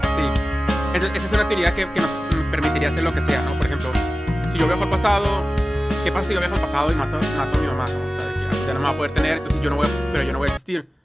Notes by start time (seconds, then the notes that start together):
0.03 C#2 G#2 C#4 G#4 D#5, kick, closed hi-hat
0.36 kick, closed hi-hat
0.52 C#2
0.68 C#4 G#4 C5, snare, closed hi-hat
1.01 closed hi-hat
1.18 snare
1.33 C#4 G#4 D#5, kick, closed hi-hat
1.66 G#1, kick, closed hi-hat
1.98 C#4 G#4 D#5, snare, closed hi-hat
2.32 C#2, kick, closed hi-hat
2.62 D#2 A#2 D#4 F#4 F5, closed hi-hat
2.97 closed hi-hat
3.13 D#2
3.28 D#4 F#4 F5, snare, closed hi-hat
3.62 kick, closed hi-hat
3.79 snare
3.93 D#4 F#4 F5, kick, snare
4.27 A#1, high tom
4.44 high tom
4.59 D#4 F#4 A#4, mid tom
4.93 C2, floor tom
5.09 floor tom
5.24 C#2 G#2 C#4 G#4 D#5, kick, closed hi-hat
5.58 kick, closed hi-hat
5.74 C#2
5.90 C#4 G#4 D#5, snare, closed hi-hat
6.23 F4, closed hi-hat
6.40 snare
6.55 C#4 D#4 G#4 D#5, kick, closed hi-hat
6.89 G#1 F4, kick, closed hi-hat
7.20 C#4 F#4 G#4 D#5, snare, closed hi-hat
7.54 F#1 C#3 A#3 F#4 C#5, kick, closed hi-hat
7.87 F#4, closed hi-hat
8.20 closed hi-hat
8.36 F#1
8.51 A#3 F#4 C#5, snare, closed hi-hat
8.69 closed hi-hat
8.85 D#4, closed hi-hat
9.16 A#3 C#4 F#4 C#5, kick, closed hi-hat
9.50 C#2 D#4, kick, closed hi-hat
9.82 F#3 A#3 F4 C#5, snare, closed hi-hat
10.15 C2, closed hi-hat
10.47 C#2 G#2 C#4 G#4 C#5 D#5, kick, closed hi-hat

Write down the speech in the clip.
Sí. Entonces, esa es una teoría que, que nos permitiría hacer lo que sea, ¿no? Por ejemplo, si yo viajo al pasado, ¿qué pasa si yo viajo al pasado y mato, mato a mi mamá, ¿no? O sea, de que ah, pues ya no me va a poder tener, entonces yo no voy a, pero yo no voy a existir.